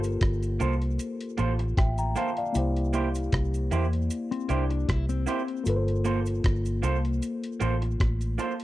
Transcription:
0.00 0.17 G1 medium
0.00 2.50 A#3 medium
0.00 2.51 F4 medium
0.00 2.56 G4 soft
0.00 2.52 A4 medium
0.00 2.57 A#4 medium
0.00 2.53 C5 medium
0.00 cabasa medium
0.04 closed hi-hat soft
0.21 0.58 G1 medium
0.21 kick loud
0.21 cross-stick medium
0.21 closed hi-hat medium
0.43 closed hi-hat soft
0.43 cabasa soft
0.60 0.97 C2 medium
0.60 0.73 A#3 medium
0.60 0.74 F4 medium
0.60 0.74 A4 medium
0.60 0.74 C5 medium
0.60 closed hi-hat medium
0.60 cabasa medium
0.82 closed hi-hat soft
0.99 closed hi-hat medium
0.99 cabasa medium
1.21 closed hi-hat medium
1.37 1.75 A1 medium
1.37 1.51 A#3 medium
1.37 1.51 F4 medium
1.37 1.52 A4 medium
1.37 1.52 C5 medium
1.37 closed hi-hat medium
1.37 cabasa soft
1.59 muted clean electric guitar stroke soft
1.59 closed hi-hat medium
1.77 2.14 A1 medium
1.77 1.98 E5 medium
1.77 1.97 G5 medium
1.77 kick loud
1.77 cross-stick loud
1.77 closed hi-hat medium
1.98 2.16 G5 soft
1.98 2.15 A#5 medium
1.98 closed hi-hat soft
1.98 cabasa soft
2.16 2.29 A#3 medium
2.16 2.29 F4 medium
2.16 2.30 A4 medium
2.16 2.30 C5 medium
2.16 2.37 F5 medium
2.16 2.37 A5 medium
2.16 closed hi-hat medium
2.16 cabasa medium
2.37 2.75 D5 medium
2.37 2.75 F5 medium
2.37 closed hi-hat medium
2.52 3.29 C2 loud
2.52 5.61 A#3 medium
2.52 5.62 E4 medium
2.52 closed hi-hat medium
2.52 cabasa medium
2.56 5.63 G4 medium
2.56 5.64 C5 medium
2.76 closed hi-hat soft
2.93 3.07 A#3 medium
2.93 3.07 E4 medium
2.93 3.07 G4 medium
2.93 3.08 C5 medium
2.93 closed hi-hat medium
2.93 cabasa soft
3.15 closed hi-hat soft
3.15 cabasa medium
3.32 3.69 C2 medium
3.32 kick loud
3.32 cross-stick loud
3.32 closed hi-hat medium
3.54 closed hi-hat soft
3.54 cabasa soft
3.71 4.08 E2 medium
3.71 3.85 A#3 medium
3.71 3.85 E4 medium
3.71 3.85 G4 medium
3.71 3.86 C5 loud
3.71 closed hi-hat medium
3.71 cabasa medium
3.93 closed hi-hat soft
4.10 closed hi-hat medium
4.10 cabasa medium
4.31 4.49 C4 medium
4.31 closed hi-hat medium
4.49 4.86 C2 medium
4.49 4.62 A#3 medium
4.49 4.88 D4 medium
4.49 4.63 E4 medium
4.49 4.63 G4 medium
4.49 4.63 C5 medium
4.49 closed hi-hat medium
4.49 cabasa soft
4.70 muted clean electric guitar stroke soft
4.70 closed hi-hat soft
4.88 5.25 C2 medium
4.88 5.09 E4 medium
4.88 kick loud
4.88 cross-stick loud
4.88 closed hi-hat medium
5.09 5.63 C4 medium
5.09 closed hi-hat soft
5.09 cabasa soft
5.27 5.40 A#3 medium
5.27 5.41 E4 medium
5.27 5.41 G4 medium
5.27 5.41 C5 medium
5.27 closed hi-hat medium
5.27 cabasa medium
5.48 closed hi-hat soft
5.64 6.40 G1 loud
5.64 8.63 A#3 medium
5.64 8.63 F4 medium
5.64 closed hi-hat medium
5.64 cabasa medium
5.68 8.63 A4 medium
5.68 5.75 B4 medium
5.76 8.63 C5 medium
5.88 closed hi-hat soft
6.05 6.18 A#3 medium
6.05 6.18 F4 medium
6.05 6.19 A4 medium
6.05 6.19 C5 medium
6.05 closed hi-hat medium
6.05 cabasa soft
6.26 closed hi-hat soft
6.26 cabasa medium
6.44 6.81 G1 medium
6.44 kick loud
6.44 cross-stick loud
6.44 closed hi-hat medium
6.65 closed hi-hat soft
6.65 cabasa soft
6.82 7.20 C2 medium
6.82 6.96 A#3 medium
6.82 6.96 F4 medium
6.82 6.97 A4 medium
6.82 6.97 C5 medium
6.82 closed hi-hat medium
6.82 cabasa medium
7.05 closed hi-hat soft
7.22 closed hi-hat medium
7.22 cabasa medium
7.44 closed hi-hat medium
7.60 7.98 A1 medium
7.60 7.74 A#3 medium
7.60 7.74 F4 medium
7.60 7.74 A4 medium
7.60 7.75 C5 loud
7.60 closed hi-hat medium
7.60 cabasa soft
7.82 muted clean electric guitar stroke soft
7.82 closed hi-hat medium
8.00 8.37 A1 medium
8.00 kick loud
8.00 cross-stick loud
8.00 closed hi-hat medium
8.21 closed hi-hat soft
8.21 cabasa soft
8.38 8.52 A#3 medium
8.38 8.52 F4 medium
8.38 8.52 A4 medium
8.38 8.53 C5 medium
8.38 closed hi-hat medium
8.38 cabasa medium
8.60 closed hi-hat medium

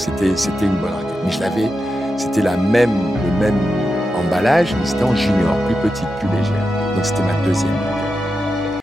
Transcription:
0.03 3.16 C#2 medium
0.03 3.17 C#2 medium
0.03 1.33 G#3 medium
0.03 1.22 G#3 medium
0.03 1.34 G#4 medium
0.03 0.81 C#5 medium
0.03 0.42 E5 medium
0.03 1.33 E5 medium
0.03 0.84 E5 medium
0.03 1.37 G#5 medium
0.07 3.14 C#2 medium
0.25 0.56 G#2 soft
0.43 0.76 G#3 soft
0.43 0.83 F#5 medium
0.63 0.96 E4 medium
0.83 1.17 G#4 medium
0.83 1.23 B4 medium
0.83 1.64 D#5 medium
0.83 2.40 G#5 medium
1.05 1.37 E4 medium
1.24 1.64 B3 medium
1.24 1.64 A4 medium
1.24 1.57 E5 medium
1.44 1.76 G#5 medium
1.63 3.17 G#3 medium
1.63 3.16 C#4 medium
1.63 3.12 G#4 medium
1.63 2.39 G#4 medium
1.63 2.41 C#5 medium
1.63 1.95 E5 medium
1.63 3.12 E5 medium
1.63 3.14 G#5 medium
1.82 2.14 G#5 medium
2.01 2.32 E5 medium
2.21 2.52 G#5 medium
2.40 2.78 G#4 medium
2.40 2.71 E5 medium
2.40 3.15 E5 medium
2.40 3.15 G#5 medium
2.58 2.89 G#4 medium
2.76 3.08 E4 medium
2.76 3.16 A4 medium
2.96 3.16 G#2 medium
3.15 4.68 C2 medium
3.15 4.72 C2 medium
3.15 4.74 F#3 medium
3.15 4.33 D#4 loud
3.15 3.94 G#4 medium
3.15 3.53 G#4 medium
3.15 4.74 D#5 medium
3.15 3.93 D#5 medium
3.15 6.24 F#5 medium
3.15 4.69 G#5 medium
3.34 3.65 C3 medium
3.53 3.85 G#3 medium
3.53 4.70 G#4 medium
3.71 4.04 F#4 medium
3.92 4.24 G#4 medium
3.92 4.74 A4 medium
3.92 4.32 C5 medium
4.13 4.45 F#4 medium
4.33 4.72 A3 medium
4.33 4.71 C5 medium
4.33 4.64 F#5 medium
4.51 4.71 G#5 medium
4.70 6.19 C#2 medium
4.70 6.21 C#2 medium
4.70 6.23 E3 medium
4.70 6.07 G#3 medium
4.70 5.11 B4 medium
4.70 6.23 B4 medium
4.70 5.48 E5 medium
4.70 6.24 E5 medium
4.70 6.21 G#5 medium
4.90 5.21 G#2 medium
5.09 5.40 B3 medium
5.09 5.48 C#5 medium
5.29 5.60 E4 medium
5.47 5.78 G#4 medium
5.47 6.23 B4 medium
5.47 5.86 D#5 medium
5.66 5.97 B4 medium
5.85 6.23 C#5 medium
5.85 6.16 E5 medium
6.04 6.23 G#5 medium
6.22 8.80 G#1 medium
6.22 8.80 G#2 medium
6.22 7.71 E3 medium
6.22 7.35 B3 loud
6.22 7.72 B4 medium
6.22 6.98 B4 medium
6.22 6.60 D5 medium
6.22 7.72 E5 medium
6.22 7.75 E5 medium
6.22 7.72 G#5 medium
6.42 6.72 G#3 medium
6.61 6.91 B3 medium
6.61 7.74 E5 medium
6.80 7.10 E4 medium
6.97 7.29 B4 medium
6.97 8.80 D5 medium
7.17 7.48 E4 medium
7.37 7.75 C#4 medium
7.37 7.67 E5 medium
7.56 7.86 B5 medium
7.74 8.80 E3 medium
7.74 8.80 D4 loud
7.74 8.80 B4 medium
7.74 8.47 B4 medium
7.74 8.04 E5 medium
7.74 8.80 E5 medium
7.74 8.11 G#5 medium
7.74 8.80 G#5 medium
7.92 8.22 B5 medium
8.11 8.40 E5 medium
8.11 8.80 F#5 medium
8.27 8.57 B5 medium
8.46 8.80 B4 medium
8.46 8.77 E5 medium
8.65 8.80 B4 medium

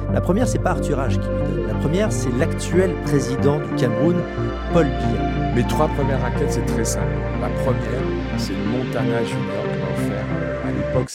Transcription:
0.00 3.68 G1 medium
0.00 11.08 D3 medium
0.00 11.08 G3 medium
0.00 11.08 C4 medium
0.00 0.55 D4 medium
0.00 8.99 F4 medium
0.00 0.53 G4 medium
0.00 0.36 C5 medium
0.00 0.43 D5 medium
0.00 10.69 D5 medium
0.09 0.20 G2 loud
0.42 0.60 A#2 medium
0.42 0.91 C5 loud
0.75 0.93 G2 medium
1.07 1.19 G2 medium
1.07 1.58 C5 loud
1.41 1.59 D3 medium
1.57 2.08 A4 medium
1.74 1.85 G2 loud
2.06 2.25 A#2 medium
2.06 2.41 G4 medium
2.39 2.58 G2 medium
2.39 3.06 A4 loud
2.73 2.84 G2 medium
3.05 3.24 D3 medium
3.05 3.55 A#4 loud
3.38 3.50 G2 loud
3.71 8.96 A#1 medium
3.71 3.90 D3 medium
3.71 4.22 C5 loud
4.04 4.23 A#2 medium
4.20 4.71 E5 loud
4.37 4.48 A#2 medium
4.70 4.89 F3 medium
4.70 5.02 F5 loud
5.03 5.14 A#2 loud
5.03 5.54 F5 loud
5.36 5.55 D3 medium
5.52 6.03 A5 loud
5.69 5.88 A#2 medium
6.02 6.13 A#2 medium
6.02 6.36 A#5 loud
6.35 6.54 F3 medium
6.35 6.86 A#4 loud
6.68 6.79 A#2 medium
6.85 7.35 D5 loud
7.01 7.20 D3 medium
7.34 7.53 A#2 medium
7.34 8.33 C5 loud
7.67 7.78 A#2 medium
8.00 8.18 F3 medium
8.33 8.44 A#2 loud
8.66 8.84 D3 medium
8.99 11.08 C2 medium
8.99 11.08 A2 loud
8.99 9.17 C3 medium
8.99 9.50 A#4 medium
9.32 9.43 C3 medium
9.48 9.99 D5 medium
9.65 9.83 G3 medium
9.98 10.09 C3 loud
9.98 10.32 E5 medium
10.31 10.49 E3 medium
10.31 10.98 D5 loud
10.51 11.08 E4 loud
10.64 10.82 C3 medium
10.97 11.08 C3 medium
10.97 11.08 C5 loud

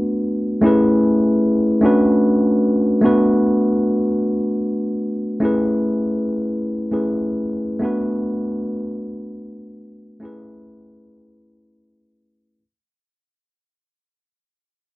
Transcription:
0.00 0.59 A3 medium
0.00 0.59 B3 medium
0.00 0.60 D4 medium
0.00 0.61 F#4 medium
0.00 0.61 B4 medium
0.61 1.80 A3 medium
0.61 1.80 C#4 medium
0.61 1.81 E4 medium
0.65 1.82 G#4 medium
0.65 1.82 B4 medium
1.81 3.00 A3 medium
1.81 3.00 C#4 medium
1.81 3.01 D4 medium
1.81 3.01 F#4 medium
1.86 3.02 B4 medium
3.01 5.38 A3 medium
3.01 5.38 B3 medium
3.01 5.39 D4 medium
3.01 5.40 F#4 medium
3.06 5.40 B4 medium
5.40 6.88 A3 medium
5.40 6.89 C#4 medium
5.40 6.89 E4 medium
5.40 6.90 G#4 medium
5.45 6.91 B4 medium
6.91 7.78 A3 medium
6.91 7.82 C#4 medium
6.91 7.82 E4 medium
6.91 7.83 G#4 medium
6.91 7.83 B4 medium
7.80 10.17 A3 medium
7.80 10.18 B3 medium
7.80 10.18 D4 medium
7.80 10.19 F#4 medium
7.85 10.19 B4 medium
10.20 12.57 A3 medium
10.20 12.58 C#4 medium
10.20 12.58 E4 medium
10.20 12.59 G#4 medium
10.25 12.60 B4 medium

